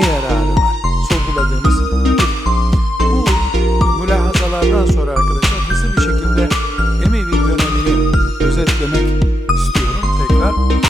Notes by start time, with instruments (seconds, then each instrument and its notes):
0.02 synth bell A#5, kick, clap
0.29 analog synth bass G1, synth pluck D#4 F4 A#4
0.57 synth bell A#5, kick
0.84 analog synth bass F1, synth bell C6
1.11 analog synth bass F1, kick, clap
1.38 analog synth bass G1, synth bell F6
1.64 analog synth bass C2, synth pluck C4 D#4 A#4, synth bell D#6, kick
1.92 analog synth bass C2
2.05 synth pluck C4 D#4 A#4
2.19 synth bell D6, kick, clap
2.46 analog synth bass A#1, synth bell C6
2.73 kick
2.99 analog synth bass A#1, synth pluck C4 D#4 A4, synth bell C6
3.27 analog synth bass C2, synth bell A#5, kick, clap
3.54 analog synth bass A#1, synth pluck F4 G4 A#4
3.81 synth bell D6, kick
4.08 analog synth bass A#1, synth pluck F4 G4 A#4
4.35 kick, clap
4.62 analog synth bass A#1, synth pluck F4 G4 A#4
4.89 kick
5.16 analog synth bass G1, synth bell D6
5.43 analog synth bass G1, kick, clap
5.70 analog synth bass F1, synth bell G6
5.97 analog synth bass A#1, synth pluck D4 A4 A#4, synth bell F6, kick
6.24 analog synth bass A#1
6.37 synth pluck D4 A4 A#4
6.51 synth bell D6, kick, clap
6.78 analog synth bass A1, synth bell F6
7.06 kick
7.32 analog synth bass A1, synth pluck D4 A4 A#4, synth bell D6
7.59 analog synth bass A#1, synth bell D#6, kick, clap
7.86 analog synth bass F1, synth pluck D#4 F4 A#4
8.13 synth bell F6, kick
8.40 analog synth bass F1, synth pluck D#4 F4 A#4
8.67 kick, clap
8.94 analog synth bass G1, synth pluck D#4 F4 A#4
9.22 kick
9.49 analog synth bass F1, synth bell D#6
9.76 analog synth bass F1, kick, clap
10.03 analog synth bass G1, synth bell C6
10.29 analog synth bass C2, synth pluck C4 D#4 A#4, kick
10.57 analog synth bass C2
10.70 synth pluck C4 D#4 A#4
10.84 synth bell A#5, kick, clap